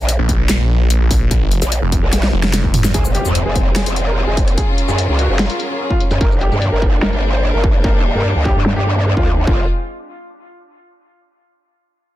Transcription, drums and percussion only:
0.09 closed hi-hat
0.29 kick, closed hi-hat
0.49 snare, clap, closed hi-hat
0.90 closed hi-hat
1.11 kick, open hi-hat
1.31 kick, closed hi-hat
1.51 closed hi-hat
1.62 closed hi-hat, shaker
1.72 closed hi-hat
1.92 kick, closed hi-hat
2.13 snare, closed hi-hat
2.23 snare
2.43 snare
2.53 snare, closed hi-hat
2.64 kick
2.74 mid tom, open hi-hat
2.84 snare, shaker
2.94 kick, closed hi-hat
3.05 shaker
3.15 closed hi-hat
3.25 shaker
3.35 closed hi-hat
3.56 kick, closed hi-hat
3.76 snare, closed hi-hat
3.86 closed hi-hat
3.96 closed hi-hat
4.37 kick, closed hi-hat
4.48 closed hi-hat
4.58 kick, closed hi-hat
4.78 closed hi-hat
4.88 shaker
4.98 closed hi-hat
5.19 closed hi-hat
5.39 snare, closed hi-hat
5.50 closed hi-hat
5.60 closed hi-hat
5.90 kick
6.00 closed hi-hat
6.11 closed hi-hat, shaker
6.21 kick, closed hi-hat
6.31 shaker
6.41 closed hi-hat
6.52 shaker
6.62 closed hi-hat
6.82 kick, closed hi-hat
7.02 snare, closed hi-hat
7.13 closed hi-hat
7.23 closed hi-hat
7.64 kick, closed hi-hat
7.74 closed hi-hat
7.84 kick, closed hi-hat
8.05 closed hi-hat
8.15 shaker
8.25 closed hi-hat
8.45 kick
8.66 snare
8.76 closed hi-hat
9.17 kick
9.47 kick

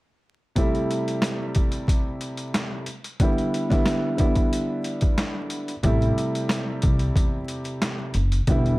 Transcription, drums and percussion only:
0.56 kick, closed hi-hat
0.75 closed hi-hat
0.91 closed hi-hat
1.08 closed hi-hat
1.22 snare, closed hi-hat
1.55 kick, closed hi-hat
1.72 closed hi-hat
1.88 kick, closed hi-hat
2.21 closed hi-hat
2.37 closed hi-hat
2.54 snare, closed hi-hat
2.86 closed hi-hat
3.04 closed hi-hat
3.20 kick, closed hi-hat
3.38 closed hi-hat
3.54 closed hi-hat
3.70 kick, snare, closed hi-hat
3.86 snare, closed hi-hat
4.18 kick, closed hi-hat
4.35 kick, closed hi-hat
4.53 closed hi-hat
4.84 closed hi-hat
5.01 kick, closed hi-hat
5.18 snare, closed hi-hat
5.50 closed hi-hat
5.68 closed hi-hat
5.83 kick, closed hi-hat
6.02 closed hi-hat
6.18 closed hi-hat
6.35 closed hi-hat
6.49 snare, closed hi-hat
6.82 kick, closed hi-hat
6.99 closed hi-hat
7.16 kick, closed hi-hat
7.48 closed hi-hat
7.65 closed hi-hat
7.82 snare, closed hi-hat
8.14 closed hi-hat
8.32 closed hi-hat
8.47 kick, closed hi-hat
8.66 closed hi-hat

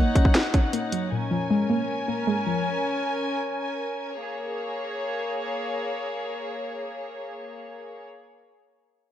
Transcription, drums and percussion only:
0.16 kick, closed hi-hat
0.25 kick
0.35 snare, closed hi-hat
0.54 kick, closed hi-hat
0.73 closed hi-hat
0.92 closed hi-hat

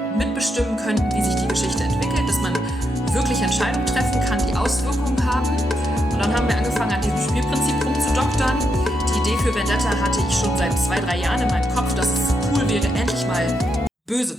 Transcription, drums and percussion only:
0.18 udu
0.58 udu
0.97 kick, closed hi-hat, shaker
1.11 closed hi-hat
1.24 shaker
1.37 closed hi-hat, shaker
1.50 cross-stick, closed hi-hat, shaker
1.64 closed hi-hat
1.76 kick, shaker
1.90 closed hi-hat, mid tom, shaker
2.02 closed hi-hat, shaker
2.16 closed hi-hat, udu
2.28 kick, shaker
2.43 shaker
2.55 cross-stick, closed hi-hat, shaker
2.69 kick, closed hi-hat
2.81 udu, shaker
2.96 shaker
3.07 kick, closed hi-hat, shaker
3.21 closed hi-hat
3.34 shaker
3.48 closed hi-hat, shaker
3.60 cross-stick, closed hi-hat, shaker
3.74 closed hi-hat
3.87 udu, shaker
4.00 closed hi-hat, mid tom, shaker
4.13 closed hi-hat, mid tom, shaker
4.27 closed hi-hat
4.39 udu, shaker
4.53 kick, shaker
4.65 cross-stick, closed hi-hat, shaker
4.79 closed hi-hat
4.92 shaker
5.06 shaker
5.18 kick, closed hi-hat, shaker
5.32 closed hi-hat
5.45 shaker
5.58 closed hi-hat, shaker
5.71 cross-stick, closed hi-hat, shaker
5.85 closed hi-hat
5.97 kick, shaker
6.11 closed hi-hat, mid tom, shaker
6.23 closed hi-hat, shaker
6.37 closed hi-hat, udu
6.49 kick, shaker
6.64 shaker
6.76 cross-stick, closed hi-hat, shaker
6.90 kick, closed hi-hat
7.02 udu, shaker
7.16 shaker
7.28 kick, closed hi-hat, shaker
7.42 closed hi-hat
7.55 shaker
7.69 closed hi-hat, shaker
7.81 cross-stick, closed hi-hat, shaker
7.95 closed hi-hat
8.08 udu, shaker
8.21 closed hi-hat, mid tom, shaker
8.34 closed hi-hat, mid tom, shaker
8.48 closed hi-hat
8.59 udu, shaker
8.74 kick, shaker
8.86 cross-stick, closed hi-hat, shaker
9.00 closed hi-hat, udu
9.13 shaker
9.27 shaker
9.39 kick, closed hi-hat, shaker
9.53 closed hi-hat
9.66 shaker
9.79 closed hi-hat, shaker
9.92 cross-stick, closed hi-hat, shaker
10.06 closed hi-hat
10.18 kick, shaker
10.32 closed hi-hat, mid tom, shaker
10.44 closed hi-hat, shaker
10.58 closed hi-hat, udu
10.71 kick, shaker
10.85 shaker
10.97 cross-stick, closed hi-hat, shaker
11.10 kick, closed hi-hat
11.23 udu, shaker
11.37 shaker
11.49 kick, closed hi-hat, shaker
11.63 closed hi-hat
11.76 shaker
11.90 closed hi-hat, shaker
12.02 cross-stick, closed hi-hat, shaker
12.16 closed hi-hat
12.29 udu, shaker
12.43 closed hi-hat, mid tom, shaker
12.55 closed hi-hat, mid tom, shaker
12.69 closed hi-hat
12.82 udu, shaker
12.95 kick, shaker
13.08 cross-stick, closed hi-hat, shaker
13.22 closed hi-hat
13.35 shaker
13.48 shaker
13.60 kick, closed hi-hat, shaker
13.74 closed hi-hat

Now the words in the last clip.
mitbestimmen könnten, wie sich die Geschichte entwickelt, dass man wirklich Entscheidungen treffen kann, die Auswirkungen haben. Und dann haben wir angefangen, an diesem Spielprinzip rumzudoktern. Die Idee für Vendetta hatte ich schon seit zwei, drei Jahren in meinem Kopf, dass es cool wäre, endlich mal böse